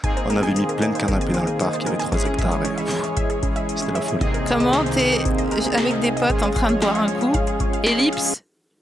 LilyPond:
<<
  \new Staff \with { instrumentName = "Synth arpeggio sound" } { \time 4/4 \key aes \major \tempo 4 = 115 aes''16 c''16 bes'16 aes''16 r16 bes'16 r16 c''16 bes'16 aes''16 c''16 bes'16 r16 c''16 bes'16 aes''16 | aes'16 des'16 fes''16 aes'16 des'16 fes''16 r16 des'16 fes''16 aes'16 des'16 fes''16 r16 des'16 fes''16 aes'16 | ees''16 bes'16 c'16 ees''16 r16 c'16 r16 bes'16 c'16 ees''16 bes'16 c'16 r16 bes'16 c'16 ees''16 | aes'16 des'16 f''16 aes'16 des'16 f''16 r16 des'16 f''16 aes'16 des'16 f''16 r16 des'16 f''16 aes'16 | }
  \new Staff \with { instrumentName = "Analog polysynth" } { \time 4/4 \key aes \major <bes c' ees' aes'>1 | <aes des' fes' aes'>1 | <c bes c' ees' aes'>1 | <aes des' f' aes'>1 | }
  \new Staff \with { instrumentName = "Analog synth pad" } { \time 4/4 \key aes \major << { <ees bes c' c''>1 | <fes aes des' des''>1 | <c, ees bes c' c''>1 | <f aes des' des''>1 | } \\ { aes'1~ | aes'1~ | aes'1~ | aes'1 | } >> }
  \new DrumStaff \with { instrumentName = "Drums" } \drummode { \time 4/4 <hh bd>16 hh16 hh16 hh16 hh16 hh16 hh16 hh16 <hh bd>16 hh16 hh16 hh16 hh16 hh16 hh16 hh16 | <hh bd>16 hh16 <hh bd>16 hh16 hh16 hh16 hh16 hh16 <hh bd>16 hh16 <hh bd>16 hh16 hh16 hh16 hh16 hh16 | <hh bd>16 hh16 hh16 hh16 <hh sn>16 hh16 hh16 hh16 <hh bd>16 hh16 hh16 hh16 <hh sn>16 hh16 hh16 hh16 | <hh bd>16 hh16 <hh bd>16 hh16 <hh sn>16 hh16 hh16 hh16 <hh bd>16 hh16 <hh bd>16 hh16 <hh sn>16 hh16 hh16 hh16 | }
>>